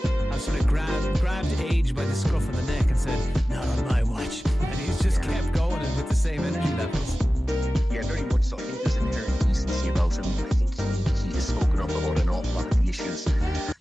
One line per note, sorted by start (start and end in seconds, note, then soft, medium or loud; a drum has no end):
0.00 0.47 C5 medium
0.04 0.44 G3 medium
0.04 0.44 A#3 medium
0.04 0.44 D4 medium
0.04 0.44 F4 medium
0.04 0.10 A#4 loud
0.04 0.44 A#4 medium
0.04 kick loud
0.04 snare loud
0.04 closed hi-hat medium
0.04 shaker medium
0.19 0.37 G1 medium
0.19 0.28 A#3 medium
0.19 shaker medium
0.32 0.42 D4 loud
0.32 open hi-hat loud
0.47 0.56 G1 medium
0.47 0.84 G3 medium
0.47 0.85 A#3 medium
0.47 0.85 D4 medium
0.47 0.55 F4 medium
0.47 0.85 F4 medium
0.47 0.85 A#4 medium
0.47 shaker medium
0.60 1.22 G1 loud
0.60 0.73 A#3 medium
0.60 kick loud
0.60 closed hi-hat medium
0.60 shaker medium
0.75 0.86 D4 medium
0.75 shaker soft
0.87 1.07 G3 medium
0.87 1.07 A#3 medium
0.87 1.07 D4 medium
0.87 0.93 F4 loud
0.87 1.07 F4 medium
0.87 1.07 A#4 loud
0.87 0.97 C5 medium
0.87 open hi-hat loud
1.01 1.14 G4 medium
1.01 1.11 C5 medium
1.01 closed hi-hat medium
1.01 shaker medium
1.15 1.21 A#4 loud
1.15 kick loud
1.15 snare loud
1.15 closed hi-hat medium
1.15 shaker medium
1.29 1.54 G3 medium
1.29 1.54 A#3 medium
1.29 1.38 A#3 medium
1.29 1.54 D4 medium
1.29 1.54 F4 medium
1.29 1.54 D5 medium
1.29 shaker medium
1.43 1.61 D2 medium
1.43 1.52 D4 loud
1.43 open hi-hat loud
1.57 1.68 G3 medium
1.57 1.68 A#3 medium
1.57 1.68 D4 medium
1.57 1.65 F4 medium
1.57 1.69 F4 medium
1.57 1.69 A#4 medium
1.57 closed hi-hat medium
1.57 shaker medium
1.70 1.83 A#3 medium
1.70 kick loud
1.70 closed hi-hat medium
1.70 shaker medium
1.84 1.97 D4 medium
1.84 shaker medium
1.97 2.46 G2 medium
1.97 2.10 G3 medium
1.97 2.10 A#3 medium
1.97 2.10 D4 medium
1.97 2.10 F4 medium
1.97 2.03 F4 loud
1.97 2.10 A#4 loud
1.97 open hi-hat loud
2.12 2.24 G4 medium
2.12 shaker medium
2.25 2.64 G3 medium
2.25 2.64 D4 medium
2.25 2.64 D#4 medium
2.25 2.64 F4 medium
2.25 2.64 A4 medium
2.25 2.31 A#4 loud
2.25 kick loud
2.25 snare loud
2.25 closed hi-hat medium
2.25 shaker medium
2.40 2.48 A#3 medium
2.40 shaker soft
2.53 2.63 F1 medium
2.53 2.62 C4 loud
2.53 open hi-hat loud
2.67 2.76 D#1 medium
2.67 3.04 G3 medium
2.67 3.05 D4 medium
2.67 2.75 D4 medium
2.67 3.05 D#4 medium
2.67 3.05 F4 medium
2.67 3.05 A4 medium
2.67 shaker medium
2.80 3.42 F1 medium
2.80 2.93 A3 medium
2.80 kick loud
2.80 closed hi-hat medium
2.80 shaker medium
2.95 3.07 C4 medium
2.95 shaker medium
3.07 3.27 G3 medium
3.07 3.27 D4 medium
3.07 3.13 D4 loud
3.07 3.27 D#4 medium
3.07 3.27 F4 medium
3.07 3.17 A4 medium
3.07 3.27 A4 loud
3.07 open hi-hat loud
3.22 3.34 D#4 medium
3.22 3.31 A4 medium
3.22 closed hi-hat medium
3.22 shaker medium
3.35 3.41 F4 loud
3.35 kick loud
3.35 snare loud
3.35 closed hi-hat medium
3.35 shaker medium
3.50 3.74 G3 medium
3.50 3.58 A3 medium
3.50 3.74 D4 medium
3.50 3.74 D#4 medium
3.50 3.74 F4 medium
3.50 3.74 D5 medium
3.50 shaker soft
3.62 3.82 C2 medium
3.62 3.72 C4 loud
3.62 open hi-hat loud
3.77 3.88 G3 medium
3.77 3.88 D4 medium
3.77 3.85 D4 medium
3.77 3.88 D#4 medium
3.77 3.89 F4 medium
3.77 3.89 A4 medium
3.77 closed hi-hat medium
3.77 shaker medium
3.90 4.00 C2 medium
3.90 4.04 A3 medium
3.90 kick loud
3.90 closed hi-hat medium
3.90 shaker medium
4.05 4.17 C4 medium
4.05 shaker soft
4.17 4.30 G3 medium
4.17 4.30 D4 medium
4.17 4.23 D4 loud
4.17 4.30 D#4 medium
4.17 4.30 F4 medium
4.17 4.30 A4 loud
4.17 open hi-hat loud
4.32 4.44 D#4 medium
4.32 shaker medium
4.45 4.84 G3 medium
4.45 4.84 D4 medium
4.45 4.84 D#4 medium
4.45 4.51 F4 loud
4.45 4.84 F4 medium
4.45 4.84 A4 medium
4.45 kick loud
4.45 snare loud
4.45 closed hi-hat medium
4.45 shaker medium
4.60 4.78 F1 medium
4.60 4.68 A3 medium
4.60 4.74 G4 medium
4.60 shaker medium
4.73 4.82 C4 loud
4.73 open hi-hat loud
4.87 4.96 F1 loud
4.87 5.25 G3 medium
4.87 4.95 D4 medium
4.87 5.25 D4 medium
4.87 5.25 D#4 medium
4.87 5.25 F4 medium
4.87 5.25 A4 medium
4.87 shaker medium
5.00 5.62 F1 loud
5.00 5.14 A3 medium
5.00 kick loud
5.00 closed hi-hat medium
5.00 shaker medium
5.15 5.27 C4 medium
5.15 shaker soft
5.28 5.47 G3 medium
5.28 5.33 D4 loud
5.28 5.47 D4 medium
5.28 5.47 D#4 medium
5.28 5.47 F4 medium
5.28 5.47 A4 loud
5.28 open hi-hat loud
5.42 5.54 D#4 medium
5.42 closed hi-hat medium
5.42 shaker medium
5.55 5.61 F4 loud
5.55 kick loud
5.55 snare loud
5.55 closed hi-hat medium
5.55 shaker medium
5.69 5.94 G3 medium
5.69 5.78 A3 medium
5.69 5.94 D4 medium
5.69 5.83 D#4 medium
5.69 5.94 D#4 medium
5.69 5.94 F4 medium
5.69 5.94 D5 medium
5.69 closed hi-hat medium
5.69 shaker medium
5.83 6.02 C2 medium
5.83 5.92 C4 loud
5.83 open hi-hat loud
5.97 6.08 G3 medium
5.97 6.08 D4 medium
5.97 6.05 D4 medium
5.97 6.08 D#4 medium
5.97 6.09 F4 medium
5.97 6.09 A4 medium
5.97 closed hi-hat medium
5.97 shaker medium
6.10 6.24 A3 medium
6.10 kick loud
6.10 closed hi-hat medium
6.10 shaker medium
6.25 6.37 C4 medium
6.25 closed hi-hat medium
6.25 shaker soft
6.37 6.86 F2 medium
6.37 6.76 G3 medium
6.37 6.47 A3 medium
6.37 6.77 D4 medium
6.37 6.77 D#4 medium
6.37 6.77 F4 medium
6.37 6.77 C5 loud
6.37 open hi-hat medium
6.52 6.60 C4 medium
6.52 7.07 F4 medium
6.52 closed hi-hat medium
6.52 shaker medium
6.65 6.78 D4 medium
6.65 snare loud
6.65 closed hi-hat medium
6.65 shaker medium
6.79 6.91 G3 medium
6.79 6.91 D4 medium
6.79 6.91 D#4 medium
6.79 6.91 F4 medium
6.79 6.88 G4 loud
6.79 6.91 A4 medium
6.79 closed hi-hat medium
6.79 shaker soft
6.92 7.03 F1 medium
6.92 6.98 F4 loud
6.92 snare medium
6.92 open hi-hat loud
7.07 7.16 D#1 medium
7.07 7.15 D#4 loud
7.07 shaker medium
7.20 7.82 C2 loud
7.20 7.34 A#3 medium
7.20 kick loud
7.20 closed hi-hat loud
7.20 cabasa soft
7.20 shaker medium
7.35 7.47 C4 medium
7.35 shaker medium
7.47 7.67 G3 medium
7.47 7.67 A#3 medium
7.47 7.67 C4 medium
7.47 7.53 D#4 loud
7.47 7.67 D#4 medium
7.47 7.57 A#4 medium
7.47 7.67 A#4 loud
7.47 open hi-hat loud
7.47 cabasa loud
7.62 7.74 G4 medium
7.62 7.71 A#4 medium
7.62 closed hi-hat medium
7.62 cabasa soft
7.62 shaker medium
7.75 7.81 A#4 loud
7.75 kick loud
7.75 snare loud
7.75 closed hi-hat medium
7.75 cabasa medium
7.75 shaker medium
7.90 8.14 G3 medium
7.90 7.98 A#3 medium
7.90 8.14 A#3 medium
7.90 8.14 C4 medium
7.90 8.14 D#4 medium
7.90 8.14 D5 medium
7.90 shaker medium
8.02 8.22 G1 medium
8.02 8.12 C4 loud
8.02 open hi-hat loud
8.02 cabasa medium
8.17 8.28 G3 medium
8.17 8.28 A#3 medium
8.17 8.29 C4 medium
8.17 8.25 D#4 medium
8.17 8.29 D#4 medium
8.17 8.29 A#4 medium
8.17 closed hi-hat medium
8.17 cabasa soft
8.17 shaker medium
8.30 8.40 G1 medium
8.30 8.44 A#3 medium
8.30 kick loud
8.30 closed hi-hat medium
8.30 cabasa soft
8.30 shaker medium
8.45 8.57 C4 medium
8.45 cabasa soft
8.45 shaker medium
8.58 8.70 G3 medium
8.58 8.70 A#3 medium
8.58 8.71 C4 medium
8.58 8.63 D#4 loud
8.58 8.71 D#4 medium
8.58 8.71 A#4 loud
8.58 open hi-hat loud
8.58 cabasa loud
8.72 8.84 G4 medium
8.72 9.28 C5 medium
8.72 cabasa soft
8.72 shaker medium
8.85 9.24 G3 medium
8.85 9.24 A#3 medium
8.85 9.24 C4 medium
8.85 9.25 D#4 medium
8.85 8.91 A#4 loud
8.85 9.25 A#4 medium
8.85 kick loud
8.85 snare loud
8.85 closed hi-hat loud
8.85 cabasa medium
8.85 shaker medium
9.00 9.18 C2 medium
9.00 9.08 A#3 medium
9.00 shaker soft
9.12 9.22 C4 loud
9.12 open hi-hat loud
9.12 cabasa loud
9.28 9.36 C2 medium
9.28 9.65 G3 medium
9.28 9.65 A#3 medium
9.28 9.65 C4 medium
9.28 9.36 D#4 medium
9.28 9.65 D#4 medium
9.28 9.66 A#4 medium
9.28 cabasa soft
9.28 shaker medium
9.40 10.03 C2 loud
9.40 9.54 A#3 medium
9.40 kick loud
9.40 closed hi-hat medium
9.40 cabasa medium
9.40 shaker medium
9.55 9.67 C4 medium
9.55 shaker soft
9.67 9.87 G3 medium
9.67 9.88 A#3 medium
9.67 9.88 C4 medium
9.67 9.74 D#4 loud
9.67 9.88 D#4 medium
9.67 9.88 A#4 loud
9.67 9.78 C5 medium
9.67 open hi-hat loud
9.67 cabasa medium
9.83 9.95 G4 medium
9.83 9.91 C5 medium
9.83 closed hi-hat medium
9.83 cabasa soft
9.83 shaker medium
9.95 10.01 A#4 loud
9.95 kick loud
9.95 snare loud
9.95 closed hi-hat medium
9.95 cabasa medium
9.95 shaker medium
10.10 10.34 G3 medium
10.10 10.35 A#3 medium
10.10 10.18 A#3 medium
10.10 10.35 C4 medium
10.10 10.35 D#4 medium
10.10 10.35 D5 medium
10.10 shaker medium
10.23 10.42 G1 medium
10.23 10.32 C4 loud
10.23 open hi-hat loud
10.23 cabasa medium
10.38 10.49 G3 medium
10.38 10.49 A#3 medium
10.38 10.49 C4 medium
10.38 10.46 D#4 medium
10.38 10.49 D#4 medium
10.38 10.49 A#4 medium
10.38 closed hi-hat medium
10.38 cabasa soft
10.38 shaker medium
10.51 10.64 A#3 medium
10.51 kick loud
10.51 closed hi-hat medium
10.51 cabasa medium
10.51 shaker medium
10.66 10.77 C4 medium
10.66 cabasa soft
10.66 shaker medium
10.78 11.27 G1 medium
10.78 10.91 G3 medium
10.78 10.91 A#3 medium
10.78 10.91 C4 medium
10.78 10.84 D#4 loud
10.78 10.91 D#4 medium
10.78 10.91 A#4 loud
10.78 open hi-hat loud
10.78 cabasa loud
10.93 11.05 G4 medium
10.93 cabasa soft
10.93 shaker medium
11.06 11.44 G3 medium
11.06 11.44 A#3 medium
11.06 11.45 C4 medium
11.06 11.45 D#4 medium
11.06 11.11 A#4 loud
11.06 11.45 A#4 medium
11.06 kick loud
11.06 snare loud
11.06 closed hi-hat medium
11.06 cabasa medium
11.06 shaker medium
11.21 11.29 A#3 medium
11.21 shaker soft
11.33 11.43 C2 medium
11.33 11.42 C4 loud
11.33 open hi-hat loud
11.33 cabasa loud
11.48 11.57 A#1 medium
11.48 11.85 G3 medium
11.48 11.85 A#3 medium
11.48 11.86 D4 medium
11.48 11.56 D#4 medium
11.48 11.86 D#4 medium
11.48 11.86 A#4 medium
11.48 cabasa soft
11.48 shaker medium
11.61 12.23 D#2 loud
11.61 11.74 A#3 medium
11.61 kick loud
11.61 closed hi-hat medium
11.61 cabasa medium
11.61 shaker medium
11.76 11.88 D4 medium
11.76 shaker soft
11.88 12.08 G3 medium
11.88 12.08 A#3 medium
11.88 12.08 D4 medium
11.88 11.94 D#4 loud
11.88 12.08 D#4 medium
11.88 11.98 A#4 medium
11.88 12.08 A#4 loud
11.88 open hi-hat loud
11.88 cabasa medium
12.03 12.15 G4 medium
12.03 12.11 A#4 medium
12.03 closed hi-hat medium
12.03 cabasa soft
12.03 shaker medium
12.16 12.22 A#4 loud
12.16 kick loud
12.16 snare loud
12.16 closed hi-hat medium
12.16 cabasa medium
12.16 shaker medium
12.30 12.55 G3 medium
12.30 12.55 A#3 medium
12.30 12.39 A#3 medium
12.30 12.55 D4 medium
12.30 12.55 D#4 medium
12.30 12.55 D5 medium
12.30 shaker medium
12.44 12.62 A#1 medium
12.44 12.53 D4 loud
12.44 open hi-hat loud
12.44 cabasa loud
12.58 12.69 G3 medium
12.58 12.69 A#3 medium
12.58 12.69 D4 medium
12.58 12.66 D#4 medium
12.58 12.69 D#4 medium
12.58 12.70 A#4 medium
12.58 closed hi-hat medium
12.58 cabasa soft
12.58 shaker medium
12.71 12.81 A#1 medium
12.71 12.84 A#3 medium
12.71 kick loud
12.71 closed hi-hat medium
12.71 cabasa medium
12.71 shaker medium
12.86 12.98 D4 medium
12.86 cabasa soft
12.86 shaker soft
12.98 13.11 G3 medium
12.98 13.11 A#3 medium
12.98 13.11 D4 medium
12.98 13.04 D#4 loud
12.98 13.11 D#4 medium
12.98 13.11 A#4 loud
12.98 open hi-hat loud
12.98 cabasa medium
13.13 13.25 G4 medium
13.13 cabasa soft
13.13 shaker medium
13.26 13.65 G3 medium
13.26 13.65 A#3 medium
13.26 13.65 D4 medium
13.26 13.65 D#4 medium
13.26 13.32 A#4 loud
13.26 13.65 A#4 medium
13.26 kick loud
13.26 snare loud
13.26 closed hi-hat medium
13.26 cabasa medium
13.26 shaker medium
13.41 13.58 D#2 medium
13.41 13.49 A#3 medium
13.41 13.54 G4 medium
13.41 shaker soft
13.54 13.63 D4 loud
13.54 open hi-hat loud
13.54 cabasa loud
13.68 13.73 D#2 loud
13.68 13.73 G3 medium
13.68 13.73 A#3 medium
13.68 13.73 D4 medium
13.68 13.73 D#4 medium
13.68 13.73 A#4 medium
13.68 cabasa soft
13.68 shaker medium